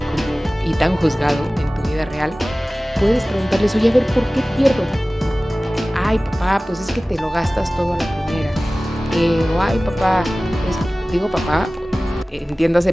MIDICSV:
0, 0, Header, 1, 8, 480
1, 0, Start_track
1, 0, Key_signature, 2, "major"
1, 0, Tempo, 560224
1, 1587, Time_signature, 4, 2, 24, 8
1, 10476, End_track
2, 0, Start_track
2, 0, Title_t, "Electric slide guitar"
2, 0, Program_c, 0, 29
2, 0, Note_on_c, 0, 62, 81
2, 0, Note_on_c, 0, 71, 84
2, 131, Note_off_c, 0, 62, 0
2, 143, Note_off_c, 0, 71, 0
2, 152, Note_on_c, 0, 71, 88
2, 156, Note_on_c, 0, 62, 79
2, 376, Note_off_c, 0, 62, 0
2, 383, Note_off_c, 0, 71, 0
2, 392, Note_on_c, 0, 69, 98
2, 1320, Note_off_c, 0, 69, 0
2, 2064, Note_on_c, 0, 72, 87
2, 2072, Note_on_c, 0, 76, 105
2, 2302, Note_off_c, 0, 76, 0
2, 2305, Note_off_c, 0, 72, 0
2, 2319, Note_on_c, 0, 72, 82
2, 2321, Note_on_c, 0, 76, 105
2, 2536, Note_off_c, 0, 72, 0
2, 2546, Note_off_c, 0, 76, 0
2, 2564, Note_on_c, 0, 72, 84
2, 2570, Note_on_c, 0, 76, 100
2, 2779, Note_off_c, 0, 72, 0
2, 2791, Note_off_c, 0, 76, 0
2, 2793, Note_on_c, 0, 66, 77
2, 2807, Note_on_c, 0, 74, 88
2, 3013, Note_off_c, 0, 66, 0
2, 3030, Note_off_c, 0, 74, 0
2, 3037, Note_on_c, 0, 66, 82
2, 3042, Note_on_c, 0, 74, 85
2, 3255, Note_off_c, 0, 66, 0
2, 3267, Note_off_c, 0, 74, 0
2, 3268, Note_on_c, 0, 66, 73
2, 3276, Note_on_c, 0, 74, 92
2, 3490, Note_off_c, 0, 66, 0
2, 3503, Note_off_c, 0, 74, 0
2, 3514, Note_on_c, 0, 62, 78
2, 3521, Note_on_c, 0, 71, 86
2, 3733, Note_off_c, 0, 62, 0
2, 3743, Note_off_c, 0, 71, 0
2, 3748, Note_on_c, 0, 62, 79
2, 3753, Note_on_c, 0, 71, 89
2, 3970, Note_off_c, 0, 62, 0
2, 3982, Note_off_c, 0, 71, 0
2, 3987, Note_on_c, 0, 62, 86
2, 3992, Note_on_c, 0, 71, 94
2, 4209, Note_off_c, 0, 62, 0
2, 4221, Note_off_c, 0, 71, 0
2, 4237, Note_on_c, 0, 69, 101
2, 5162, Note_off_c, 0, 69, 0
2, 6159, Note_on_c, 0, 81, 113
2, 6375, Note_off_c, 0, 81, 0
2, 6385, Note_on_c, 0, 81, 111
2, 6851, Note_off_c, 0, 81, 0
2, 6861, Note_on_c, 0, 79, 86
2, 7092, Note_on_c, 0, 74, 99
2, 7096, Note_off_c, 0, 79, 0
2, 7331, Note_off_c, 0, 74, 0
2, 7813, Note_on_c, 0, 71, 101
2, 8751, Note_off_c, 0, 71, 0
2, 8791, Note_on_c, 0, 69, 73
2, 8902, Note_on_c, 0, 66, 76
2, 8905, Note_off_c, 0, 69, 0
2, 9138, Note_off_c, 0, 66, 0
2, 9151, Note_on_c, 0, 64, 85
2, 9266, Note_off_c, 0, 64, 0
2, 9298, Note_on_c, 0, 66, 92
2, 10476, Note_off_c, 0, 66, 0
2, 10476, End_track
3, 0, Start_track
3, 0, Title_t, "Tonewheel organ"
3, 0, Program_c, 1, 16
3, 0, Note_on_c, 1, 57, 69
3, 0, Note_on_c, 1, 62, 66
3, 0, Note_on_c, 1, 66, 64
3, 0, Note_on_c, 1, 69, 81
3, 306, Note_off_c, 1, 57, 0
3, 306, Note_off_c, 1, 62, 0
3, 308, Note_off_c, 1, 66, 0
3, 310, Note_off_c, 1, 69, 0
3, 645, Note_on_c, 1, 62, 66
3, 649, Note_on_c, 1, 57, 65
3, 656, Note_on_c, 1, 66, 63
3, 659, Note_on_c, 1, 69, 78
3, 868, Note_off_c, 1, 57, 0
3, 872, Note_on_c, 1, 52, 72
3, 876, Note_off_c, 1, 62, 0
3, 876, Note_off_c, 1, 69, 0
3, 878, Note_on_c, 1, 57, 69
3, 882, Note_off_c, 1, 66, 0
3, 884, Note_on_c, 1, 64, 67
3, 886, Note_on_c, 1, 69, 82
3, 1253, Note_off_c, 1, 52, 0
3, 1256, Note_off_c, 1, 57, 0
3, 1260, Note_off_c, 1, 64, 0
3, 1261, Note_off_c, 1, 69, 0
3, 1338, Note_on_c, 1, 57, 80
3, 1342, Note_on_c, 1, 54, 94
3, 1349, Note_on_c, 1, 66, 102
3, 1350, Note_on_c, 1, 62, 82
3, 2110, Note_off_c, 1, 57, 0
3, 2112, Note_off_c, 1, 54, 0
3, 2115, Note_off_c, 1, 66, 0
3, 2116, Note_off_c, 1, 62, 0
3, 2537, Note_on_c, 1, 54, 74
3, 2543, Note_on_c, 1, 57, 68
3, 2545, Note_on_c, 1, 62, 64
3, 2546, Note_on_c, 1, 69, 80
3, 2860, Note_off_c, 1, 54, 0
3, 2863, Note_off_c, 1, 57, 0
3, 2864, Note_off_c, 1, 62, 0
3, 2865, Note_off_c, 1, 69, 0
3, 3025, Note_on_c, 1, 54, 68
3, 3028, Note_on_c, 1, 64, 69
3, 3029, Note_on_c, 1, 57, 61
3, 3029, Note_on_c, 1, 62, 56
3, 3344, Note_off_c, 1, 54, 0
3, 3346, Note_off_c, 1, 57, 0
3, 3346, Note_off_c, 1, 62, 0
3, 3346, Note_off_c, 1, 64, 0
3, 3511, Note_on_c, 1, 54, 71
3, 3520, Note_on_c, 1, 62, 70
3, 3522, Note_on_c, 1, 57, 68
3, 3523, Note_on_c, 1, 66, 81
3, 4145, Note_off_c, 1, 54, 0
3, 4150, Note_off_c, 1, 62, 0
3, 4151, Note_off_c, 1, 57, 0
3, 4152, Note_off_c, 1, 66, 0
3, 4463, Note_on_c, 1, 54, 69
3, 4470, Note_on_c, 1, 62, 73
3, 4474, Note_on_c, 1, 66, 83
3, 4475, Note_on_c, 1, 57, 67
3, 4694, Note_off_c, 1, 57, 0
3, 4704, Note_off_c, 1, 54, 0
3, 4704, Note_on_c, 1, 52, 79
3, 4705, Note_on_c, 1, 57, 75
3, 4707, Note_off_c, 1, 62, 0
3, 4709, Note_off_c, 1, 66, 0
3, 4713, Note_on_c, 1, 64, 78
3, 4713, Note_on_c, 1, 69, 90
3, 5088, Note_off_c, 1, 52, 0
3, 5088, Note_off_c, 1, 57, 0
3, 5093, Note_off_c, 1, 64, 0
3, 5093, Note_off_c, 1, 69, 0
3, 5162, Note_on_c, 1, 62, 77
3, 5166, Note_on_c, 1, 57, 90
3, 5169, Note_on_c, 1, 66, 85
3, 5181, Note_on_c, 1, 69, 105
3, 5941, Note_off_c, 1, 62, 0
3, 5943, Note_off_c, 1, 57, 0
3, 5945, Note_off_c, 1, 66, 0
3, 5950, Note_off_c, 1, 69, 0
3, 6360, Note_on_c, 1, 53, 82
3, 6364, Note_on_c, 1, 60, 68
3, 6374, Note_on_c, 1, 65, 73
3, 6379, Note_on_c, 1, 72, 79
3, 6691, Note_off_c, 1, 53, 0
3, 6693, Note_off_c, 1, 60, 0
3, 6698, Note_off_c, 1, 65, 0
3, 6701, Note_off_c, 1, 72, 0
3, 6850, Note_on_c, 1, 55, 64
3, 6856, Note_on_c, 1, 62, 61
3, 6862, Note_on_c, 1, 67, 61
3, 6866, Note_on_c, 1, 74, 72
3, 7176, Note_off_c, 1, 55, 0
3, 7179, Note_off_c, 1, 62, 0
3, 7182, Note_off_c, 1, 67, 0
3, 7184, Note_off_c, 1, 74, 0
3, 7328, Note_on_c, 1, 57, 70
3, 7335, Note_on_c, 1, 62, 60
3, 7346, Note_on_c, 1, 66, 67
3, 7349, Note_on_c, 1, 69, 68
3, 7975, Note_off_c, 1, 57, 0
3, 7979, Note_off_c, 1, 62, 0
3, 7984, Note_off_c, 1, 66, 0
3, 7985, Note_off_c, 1, 69, 0
3, 8304, Note_on_c, 1, 57, 70
3, 8307, Note_on_c, 1, 62, 67
3, 8317, Note_on_c, 1, 66, 62
3, 8323, Note_on_c, 1, 69, 76
3, 8529, Note_off_c, 1, 57, 0
3, 8533, Note_off_c, 1, 69, 0
3, 8533, Note_on_c, 1, 64, 80
3, 8536, Note_on_c, 1, 52, 81
3, 8539, Note_on_c, 1, 57, 83
3, 8543, Note_on_c, 1, 69, 93
3, 8547, Note_off_c, 1, 62, 0
3, 8552, Note_off_c, 1, 66, 0
3, 8924, Note_off_c, 1, 64, 0
3, 8926, Note_off_c, 1, 52, 0
3, 8927, Note_off_c, 1, 57, 0
3, 8929, Note_off_c, 1, 69, 0
3, 9019, Note_on_c, 1, 54, 70
3, 9028, Note_on_c, 1, 62, 63
3, 9029, Note_on_c, 1, 57, 68
3, 9043, Note_on_c, 1, 66, 83
3, 9792, Note_off_c, 1, 54, 0
3, 9796, Note_off_c, 1, 62, 0
3, 9797, Note_off_c, 1, 57, 0
3, 9804, Note_off_c, 1, 66, 0
3, 10220, Note_on_c, 1, 54, 78
3, 10226, Note_on_c, 1, 57, 76
3, 10232, Note_on_c, 1, 62, 80
3, 10234, Note_on_c, 1, 66, 97
3, 10476, Note_off_c, 1, 54, 0
3, 10476, Note_off_c, 1, 57, 0
3, 10476, Note_off_c, 1, 62, 0
3, 10476, Note_off_c, 1, 66, 0
3, 10476, End_track
4, 0, Start_track
4, 0, Title_t, "Distorted electric guitar"
4, 0, Program_c, 2, 30
4, 7337, Note_on_c, 2, 38, 81
4, 7344, Note_on_c, 2, 45, 97
4, 7352, Note_on_c, 2, 50, 95
4, 8055, Note_off_c, 2, 38, 0
4, 8058, Note_off_c, 2, 45, 0
4, 8062, Note_off_c, 2, 50, 0
4, 8067, Note_on_c, 2, 44, 77
4, 8068, Note_on_c, 2, 51, 79
4, 8077, Note_on_c, 2, 56, 97
4, 8298, Note_off_c, 2, 44, 0
4, 8300, Note_off_c, 2, 51, 0
4, 8301, Note_on_c, 2, 38, 57
4, 8304, Note_off_c, 2, 56, 0
4, 8308, Note_on_c, 2, 45, 62
4, 8496, Note_off_c, 2, 38, 0
4, 8499, Note_off_c, 2, 45, 0
4, 8544, Note_on_c, 2, 45, 90
4, 8551, Note_on_c, 2, 52, 83
4, 8554, Note_on_c, 2, 57, 86
4, 9018, Note_off_c, 2, 45, 0
4, 9021, Note_on_c, 2, 38, 84
4, 9022, Note_off_c, 2, 52, 0
4, 9023, Note_off_c, 2, 57, 0
4, 9030, Note_on_c, 2, 45, 92
4, 9037, Note_on_c, 2, 50, 90
4, 9252, Note_off_c, 2, 38, 0
4, 9261, Note_off_c, 2, 45, 0
4, 9265, Note_off_c, 2, 50, 0
4, 9740, Note_on_c, 2, 41, 98
4, 9748, Note_on_c, 2, 48, 92
4, 9751, Note_on_c, 2, 53, 91
4, 9976, Note_off_c, 2, 41, 0
4, 9981, Note_off_c, 2, 48, 0
4, 9982, Note_off_c, 2, 53, 0
4, 10219, Note_on_c, 2, 48, 87
4, 10227, Note_on_c, 2, 55, 84
4, 10236, Note_on_c, 2, 60, 90
4, 10448, Note_off_c, 2, 48, 0
4, 10454, Note_off_c, 2, 55, 0
4, 10465, Note_off_c, 2, 60, 0
4, 10476, End_track
5, 0, Start_track
5, 0, Title_t, "Picked electric bass"
5, 0, Program_c, 3, 34
5, 0, Note_on_c, 3, 26, 92
5, 351, Note_off_c, 3, 26, 0
5, 385, Note_on_c, 3, 32, 88
5, 609, Note_off_c, 3, 32, 0
5, 623, Note_on_c, 3, 26, 71
5, 848, Note_off_c, 3, 26, 0
5, 868, Note_on_c, 3, 33, 88
5, 1314, Note_off_c, 3, 33, 0
5, 1343, Note_on_c, 3, 26, 86
5, 1568, Note_off_c, 3, 26, 0
5, 2065, Note_on_c, 3, 29, 87
5, 2289, Note_off_c, 3, 29, 0
5, 2543, Note_on_c, 3, 36, 84
5, 2767, Note_off_c, 3, 36, 0
5, 2783, Note_on_c, 3, 26, 75
5, 3008, Note_off_c, 3, 26, 0
5, 3023, Note_on_c, 3, 32, 105
5, 3247, Note_off_c, 3, 32, 0
5, 3265, Note_on_c, 3, 26, 75
5, 3488, Note_off_c, 3, 26, 0
5, 3504, Note_on_c, 3, 26, 90
5, 4190, Note_off_c, 3, 26, 0
5, 4229, Note_on_c, 3, 32, 95
5, 4450, Note_off_c, 3, 32, 0
5, 4467, Note_on_c, 3, 26, 85
5, 4689, Note_off_c, 3, 26, 0
5, 4708, Note_on_c, 3, 33, 86
5, 5153, Note_off_c, 3, 33, 0
5, 5184, Note_on_c, 3, 26, 96
5, 5407, Note_off_c, 3, 26, 0
5, 5906, Note_on_c, 3, 29, 90
5, 6128, Note_off_c, 3, 29, 0
5, 6376, Note_on_c, 3, 29, 98
5, 6826, Note_off_c, 3, 29, 0
5, 6865, Note_on_c, 3, 31, 95
5, 7311, Note_off_c, 3, 31, 0
5, 7334, Note_on_c, 3, 26, 93
5, 8026, Note_off_c, 3, 26, 0
5, 8057, Note_on_c, 3, 32, 87
5, 8284, Note_off_c, 3, 32, 0
5, 8302, Note_on_c, 3, 26, 78
5, 8528, Note_off_c, 3, 26, 0
5, 8543, Note_on_c, 3, 33, 84
5, 8992, Note_off_c, 3, 33, 0
5, 9022, Note_on_c, 3, 26, 80
5, 9248, Note_off_c, 3, 26, 0
5, 9746, Note_on_c, 3, 29, 85
5, 9970, Note_off_c, 3, 29, 0
5, 10223, Note_on_c, 3, 36, 83
5, 10449, Note_off_c, 3, 36, 0
5, 10476, End_track
6, 0, Start_track
6, 0, Title_t, "Muted distorted electric guitar strokes"
6, 9263, Note_on_c, 9, 29, 56
6, 9348, Note_off_c, 9, 29, 0
6, 9508, Note_on_c, 9, 29, 52
6, 9594, Note_off_c, 9, 29, 0
6, 9979, Note_on_c, 9, 29, 52
6, 10065, Note_off_c, 9, 29, 0
6, 10476, End_track
7, 0, Start_track
7, 0, Title_t, "Muted picked electric bass strokes"
7, 1585, Note_on_c, 9, 29, 41
7, 1671, Note_off_c, 9, 29, 0
7, 1831, Note_on_c, 9, 29, 40
7, 1917, Note_off_c, 9, 29, 0
7, 2305, Note_on_c, 9, 29, 43
7, 2390, Note_off_c, 9, 29, 0
7, 5420, Note_on_c, 9, 29, 45
7, 5506, Note_off_c, 9, 29, 0
7, 5677, Note_on_c, 9, 29, 41
7, 5763, Note_off_c, 9, 29, 0
7, 6148, Note_on_c, 9, 29, 44
7, 6233, Note_off_c, 9, 29, 0
7, 9263, Note_on_c, 9, 29, 41
7, 9349, Note_off_c, 9, 29, 0
7, 9511, Note_on_c, 9, 29, 36
7, 9596, Note_off_c, 9, 29, 0
7, 9988, Note_on_c, 9, 29, 40
7, 10074, Note_off_c, 9, 29, 0
7, 10476, End_track
8, 0, Start_track
8, 0, Title_t, "Drums"
8, 147, Note_on_c, 9, 46, 83
8, 154, Note_on_c, 9, 38, 113
8, 232, Note_off_c, 9, 46, 0
8, 240, Note_off_c, 9, 38, 0
8, 385, Note_on_c, 9, 36, 99
8, 387, Note_on_c, 9, 46, 55
8, 470, Note_off_c, 9, 36, 0
8, 473, Note_off_c, 9, 46, 0
8, 625, Note_on_c, 9, 36, 96
8, 627, Note_on_c, 9, 46, 86
8, 711, Note_off_c, 9, 36, 0
8, 712, Note_off_c, 9, 46, 0
8, 863, Note_on_c, 9, 46, 57
8, 949, Note_off_c, 9, 46, 0
8, 1101, Note_on_c, 9, 46, 85
8, 1109, Note_on_c, 9, 38, 112
8, 1187, Note_off_c, 9, 46, 0
8, 1194, Note_off_c, 9, 38, 0
8, 1342, Note_on_c, 9, 46, 55
8, 1343, Note_on_c, 9, 36, 101
8, 1428, Note_off_c, 9, 36, 0
8, 1428, Note_off_c, 9, 46, 0
8, 1582, Note_on_c, 9, 46, 81
8, 1583, Note_on_c, 9, 36, 102
8, 1668, Note_off_c, 9, 36, 0
8, 1668, Note_off_c, 9, 46, 0
8, 1824, Note_on_c, 9, 46, 57
8, 1910, Note_off_c, 9, 46, 0
8, 2056, Note_on_c, 9, 46, 75
8, 2064, Note_on_c, 9, 38, 112
8, 2142, Note_off_c, 9, 46, 0
8, 2149, Note_off_c, 9, 38, 0
8, 2292, Note_on_c, 9, 46, 57
8, 2378, Note_off_c, 9, 46, 0
8, 2536, Note_on_c, 9, 46, 83
8, 2540, Note_on_c, 9, 36, 108
8, 2621, Note_off_c, 9, 46, 0
8, 2626, Note_off_c, 9, 36, 0
8, 2775, Note_on_c, 9, 46, 54
8, 2860, Note_off_c, 9, 46, 0
8, 2903, Note_on_c, 9, 38, 31
8, 2989, Note_off_c, 9, 38, 0
8, 3012, Note_on_c, 9, 46, 77
8, 3020, Note_on_c, 9, 38, 111
8, 3098, Note_off_c, 9, 46, 0
8, 3105, Note_off_c, 9, 38, 0
8, 3252, Note_on_c, 9, 46, 51
8, 3337, Note_off_c, 9, 46, 0
8, 3496, Note_on_c, 9, 46, 82
8, 3501, Note_on_c, 9, 36, 113
8, 3582, Note_off_c, 9, 46, 0
8, 3587, Note_off_c, 9, 36, 0
8, 3740, Note_on_c, 9, 46, 63
8, 3826, Note_off_c, 9, 46, 0
8, 3985, Note_on_c, 9, 46, 81
8, 3993, Note_on_c, 9, 38, 111
8, 4071, Note_off_c, 9, 46, 0
8, 4078, Note_off_c, 9, 38, 0
8, 4227, Note_on_c, 9, 36, 103
8, 4227, Note_on_c, 9, 46, 57
8, 4313, Note_off_c, 9, 36, 0
8, 4313, Note_off_c, 9, 46, 0
8, 4465, Note_on_c, 9, 46, 82
8, 4466, Note_on_c, 9, 36, 97
8, 4551, Note_off_c, 9, 46, 0
8, 4552, Note_off_c, 9, 36, 0
8, 4712, Note_on_c, 9, 46, 62
8, 4798, Note_off_c, 9, 46, 0
8, 4838, Note_on_c, 9, 38, 34
8, 4924, Note_off_c, 9, 38, 0
8, 4941, Note_on_c, 9, 46, 81
8, 4949, Note_on_c, 9, 38, 113
8, 5027, Note_off_c, 9, 46, 0
8, 5034, Note_off_c, 9, 38, 0
8, 5182, Note_on_c, 9, 46, 55
8, 5183, Note_on_c, 9, 36, 106
8, 5267, Note_off_c, 9, 46, 0
8, 5268, Note_off_c, 9, 36, 0
8, 5421, Note_on_c, 9, 36, 102
8, 5423, Note_on_c, 9, 46, 80
8, 5507, Note_off_c, 9, 36, 0
8, 5509, Note_off_c, 9, 46, 0
8, 5655, Note_on_c, 9, 46, 57
8, 5741, Note_off_c, 9, 46, 0
8, 5892, Note_on_c, 9, 46, 73
8, 5900, Note_on_c, 9, 38, 109
8, 5978, Note_off_c, 9, 46, 0
8, 5985, Note_off_c, 9, 38, 0
8, 6132, Note_on_c, 9, 46, 51
8, 6218, Note_off_c, 9, 46, 0
8, 6373, Note_on_c, 9, 36, 103
8, 6373, Note_on_c, 9, 46, 75
8, 6459, Note_off_c, 9, 36, 0
8, 6459, Note_off_c, 9, 46, 0
8, 6607, Note_on_c, 9, 46, 55
8, 6693, Note_off_c, 9, 46, 0
8, 6849, Note_on_c, 9, 46, 79
8, 6856, Note_on_c, 9, 38, 109
8, 6934, Note_off_c, 9, 46, 0
8, 6942, Note_off_c, 9, 38, 0
8, 7096, Note_on_c, 9, 46, 53
8, 7096, Note_on_c, 9, 48, 60
8, 7182, Note_off_c, 9, 46, 0
8, 7182, Note_off_c, 9, 48, 0
8, 7213, Note_on_c, 9, 43, 84
8, 7299, Note_off_c, 9, 43, 0
8, 7335, Note_on_c, 9, 36, 103
8, 7337, Note_on_c, 9, 46, 71
8, 7337, Note_on_c, 9, 49, 103
8, 7420, Note_off_c, 9, 36, 0
8, 7422, Note_off_c, 9, 46, 0
8, 7422, Note_off_c, 9, 49, 0
8, 7576, Note_on_c, 9, 46, 55
8, 7662, Note_off_c, 9, 46, 0
8, 7812, Note_on_c, 9, 46, 73
8, 7819, Note_on_c, 9, 38, 105
8, 7897, Note_off_c, 9, 46, 0
8, 7905, Note_off_c, 9, 38, 0
8, 8058, Note_on_c, 9, 36, 93
8, 8059, Note_on_c, 9, 46, 54
8, 8144, Note_off_c, 9, 36, 0
8, 8145, Note_off_c, 9, 46, 0
8, 8300, Note_on_c, 9, 36, 91
8, 8303, Note_on_c, 9, 46, 78
8, 8385, Note_off_c, 9, 36, 0
8, 8389, Note_off_c, 9, 46, 0
8, 8543, Note_on_c, 9, 46, 54
8, 8629, Note_off_c, 9, 46, 0
8, 8675, Note_on_c, 9, 38, 30
8, 8761, Note_off_c, 9, 38, 0
8, 8780, Note_on_c, 9, 46, 81
8, 8787, Note_on_c, 9, 38, 102
8, 8865, Note_off_c, 9, 46, 0
8, 8873, Note_off_c, 9, 38, 0
8, 9022, Note_on_c, 9, 36, 94
8, 9023, Note_on_c, 9, 46, 52
8, 9107, Note_off_c, 9, 36, 0
8, 9109, Note_off_c, 9, 46, 0
8, 9262, Note_on_c, 9, 36, 108
8, 9262, Note_on_c, 9, 46, 73
8, 9347, Note_off_c, 9, 46, 0
8, 9348, Note_off_c, 9, 36, 0
8, 9500, Note_on_c, 9, 46, 51
8, 9586, Note_off_c, 9, 46, 0
8, 9736, Note_on_c, 9, 46, 69
8, 9744, Note_on_c, 9, 38, 100
8, 9822, Note_off_c, 9, 46, 0
8, 9829, Note_off_c, 9, 38, 0
8, 9982, Note_on_c, 9, 46, 51
8, 10067, Note_off_c, 9, 46, 0
8, 10221, Note_on_c, 9, 46, 74
8, 10222, Note_on_c, 9, 36, 112
8, 10306, Note_off_c, 9, 46, 0
8, 10307, Note_off_c, 9, 36, 0
8, 10476, End_track
0, 0, End_of_file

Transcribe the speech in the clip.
como, y tan juzgado en tu vida real. Puedes preguntarles, oye, a ver, ¿por qué pierdo? Ay, papá, pues es que te lo gastas todo a la primera. Eh, o ay, papá, es, digo papá, entiéndase